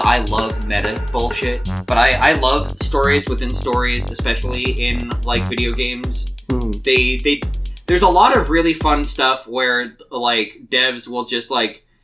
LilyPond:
<<
  \new Staff \with { instrumentName = "FM bass" } { \clef bass \time 4/4 \key e \dorian \tempo 4 = 130 r8 fis,,8 r8 fis,,8 r8 e,,8 r8 fis,8 | r8 fis,,8 r8 fis,,8 r8 fis,8 r8 fis,,8 | r8 fis,,8 r8 fis,,8 r8 e,,8 r8 fis,8 | r1 |
r1 | }
  \new DrumStaff \with { instrumentName = "Drums" } \drummode { \time 4/4 <hh bd>16 hh16 hho16 <hh ss>16 <hh bd>16 hh16 hho16 <hh ss>16 <hh bd>16 hh16 hho16 <hh ss>16 <hh bd>16 hh16 hho16 hh16 | <hh bd>16 hh16 hh16 hh16 <hh bd>16 hh16 hh16 hh16 <hh bd>16 hh16 hh16 hh16 <hh bd>16 hh16 hh16 hh16 | <hh bd>16 hh16 hh16 hh16 <hh bd>16 hh16 hh16 hh16 <hh bd>16 hh16 hh16 hh16 <hh bd>16 hh16 hh16 hh16 | <hh bd>16 hh16 hh16 hh16 <hh bd>16 hh16 hh16 hh16 <hh bd>16 hh16 hh16 hh16 <hh bd>16 hh16 hh16 hh16 |
<hh bd>16 hh16 hh16 hh16 <hh bd>16 hh16 hh16 hh16 <hh bd>16 hh16 hh16 hh16 <hh bd>16 hh16 hh16 hh16 | }
>>